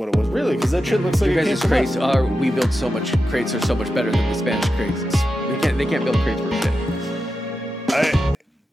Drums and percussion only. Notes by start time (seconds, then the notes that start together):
0.13 kick
0.63 kick, clap
1.13 kick
1.62 kick, clap
2.13 kick
2.62 kick, clap
3.13 kick
3.63 kick, clap
4.13 kick
4.52 high conga
4.63 kick, clap
4.89 low conga
5.13 kick
5.64 kick, clap
6.14 kick
6.51 high conga
6.63 kick, clap
6.88 low conga
7.88 snare
8.02 snare
8.13 kick